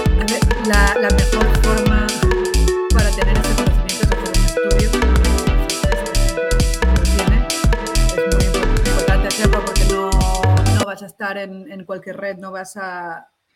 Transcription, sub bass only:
X:1
M:4/4
L:1/16
Q:"Swing 16ths" 1/4=133
K:Em
V:1 name="Sub bass" clef=bass
B,,, z2 B,,, z2 A,,, z2 B,,, z2 F,,,3 z | B,,, z2 B,,, z2 A,,, z2 B,,, z2 E,,,3 z | E,,, z2 E,,, z2 D,,, z2 E,,, z2 B,,,3 z | E,,, z2 E,,, z2 D,,, z2 E,,, z2 B,,,3 z |
G,,, z2 G,,, z2 E,,, z2 G,,, z2 D,,,3 z | G,,, z2 G,,, z2 E,,, z2 G,,, z2 G,,3 z |]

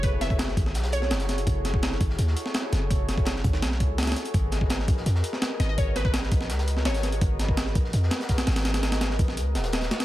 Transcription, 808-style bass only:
X:1
M:4/4
L:1/8
Q:1/4=167
K:G#phr
V:1 name="808-style bass" clef=bass
F,,,3 G,,, B,,,2 F,,,2 | F,,,3 G,,, D,, z2 F,,,- | F,,,3 G,,, B,,, C,,2 z | G,,,3 ^A,,, ^E,, z2 G,,,- |
G,,,3 ^A,,, C,,2 G,,,2 | G,,,3 ^A,,, ^E,, z2 G,,,- | G,,,3 ^A,,, C,, D,,,2 z |]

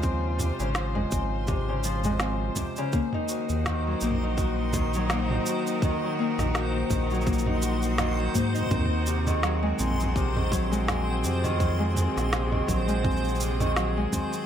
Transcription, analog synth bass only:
X:1
M:4/4
L:1/16
Q:"Swing 16ths" 1/4=83
K:Ebdor
V:1 name="Analog synth bass" clef=bass
E,,3 A,,,3 A,,,8 z2 | z3 E,,3 B,,,8 z2 | z3 B,,,3 B,,,8 A,,2 | E,,6 B,,,8 F,,2- |
F,,3 B,,,3 B,,,8 z2 |]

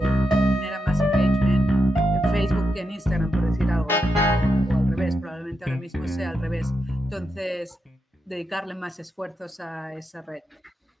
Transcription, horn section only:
X:1
M:4/4
L:1/16
Q:1/4=110
K:Bbmix
V:1 name="Horn section"
z16 | z12 [F,A,EA] z [F,A,EA]2 | z16 | z16 |]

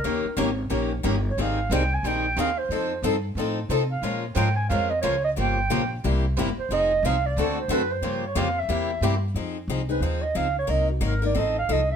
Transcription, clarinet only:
X:1
M:4/4
L:1/8
Q:"Swing" 1/4=180
K:Fm
V:1 name="Clarinet"
B2 z4 z d | f2 g a g2 f c- | c2 z4 z f- | f z g a f e d e |
g4 z3 c | e2 f =d2 c =B c- | c d f =e4 z | z3 =B c e f d |
e _G B =d e f e =e |]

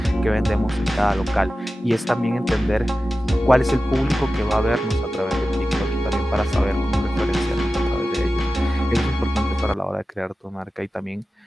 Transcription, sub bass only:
X:1
M:4/4
L:1/8
Q:"Swing 16ths" 1/4=74
K:Bbm
V:1 name="Sub bass" clef=bass
B,,,3 B,,, z2 B,,,2 | B,,,3 B,,, z B,,,2 D,, | B,,,3 B,,, B,,, D,,3 |]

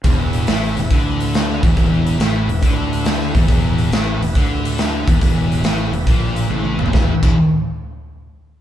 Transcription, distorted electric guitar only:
X:1
M:4/4
L:1/8
Q:"Swing" 1/4=139
K:Em
V:1 name="Distorted electric guitar" clef=bass
E,,2 A,, E,, D,3 E,, | E,,2 A,, E,, D,3 E,, | E,,2 A,, E,, D,3 E,, | E,,2 A,, E,, ^A,,2 =A,, E,, |
[E,,B,,E,] [E,,B,,E,] z6 |]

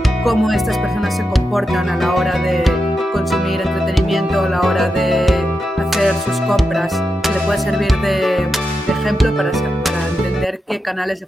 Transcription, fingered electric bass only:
X:1
M:4/4
L:1/16
Q:1/4=92
K:Em
V:1 name="Fingered electric bass" clef=bass
B,,,2 z B,,,3 F,,2 B,,2 E,,3 ^D,, D,,2 | E,,2 z E,,3 E,,2 E,2 E,,2 F,,2 D,,2 | E,,2 z E,,3 B,,2 E,2 F,,2 E,,2 D,,2 | D,,2 z D,,3 D,,2 D,2 D,,2 E,,2 C,,2 |]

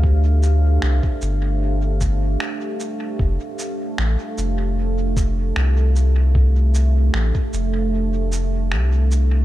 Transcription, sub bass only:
X:1
M:4/4
L:1/8
Q:1/4=76
K:Fmix
V:1 name="Sub bass" clef=bass
D,,2 C,, G,,,3 z2 | F,,, z A,,, F,,,3 C,,2- | C,,2 A,,, F,,,3 C,,2 |]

